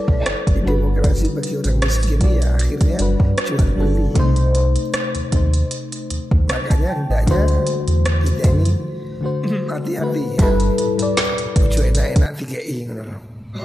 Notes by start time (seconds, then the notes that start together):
Already playing: G3 E4 A4 C#5 D5
0.08 B1, kick
0.26 G1, cross-stick, closed hi-hat
0.47 G1, kick, closed hi-hat
0.63 G1 G3 D4 F#4
0.68 B4
1.04 kick, closed hi-hat
1.25 closed hi-hat
1.43 closed hi-hat
1.64 A1, closed hi-hat
1.82 cross-stick, closed hi-hat
2.03 closed hi-hat
2.19 B1 G3 D4 F#4, kick, closed hi-hat
2.24 D5
2.42 closed hi-hat
2.59 closed hi-hat
2.81 kick, closed hi-hat
2.97 G1 G3 D4 F#4, closed hi-hat
3.02 B4
3.20 G2, kick
3.38 cross-stick, closed hi-hat
3.59 G1, kick, closed hi-hat
3.76 G1 G3 D4 F#4
3.80 A4
4.14 C2 C3 A3 D#4, kick, closed hi-hat
4.19 C5
4.36 closed hi-hat
4.55 closed hi-hat
4.76 closed hi-hat
4.94 cross-stick, closed hi-hat
5.15 D#2, closed hi-hat
5.31 D#2 C3 A3 D#4, kick, closed hi-hat
5.36 C5
5.54 closed hi-hat
5.71 closed hi-hat
5.92 closed hi-hat
6.10 D#2, closed hi-hat
6.31 D#2, kick
6.49 C2, cross-stick, closed hi-hat
6.70 C2 A5, kick, closed hi-hat
6.89 G5
7.09 A1 D#5
7.26 D2 D3 A3 F#4, kick, closed hi-hat
7.31 C5
7.48 closed hi-hat
7.67 closed hi-hat
7.87 E2, closed hi-hat
8.05 cross-stick, closed hi-hat
8.26 closed hi-hat
8.43 F#2 D3 A3 F#4, kick, closed hi-hat
8.48 C5
8.65 closed hi-hat
9.21 D3 A3 F#4
9.26 C5
9.99 D3 A3 F#4
10.04 B4
10.38 G1 G3 E4 A4, kick, closed hi-hat
10.43 B4
10.60 closed hi-hat
10.78 closed hi-hat
10.98 G3 E4 A4, closed hi-hat
11.02 D5
11.17 snare, closed hi-hat
11.38 closed hi-hat
11.56 A1, kick, closed hi-hat
11.77 closed hi-hat
11.95 closed hi-hat
12.16 kick, closed hi-hat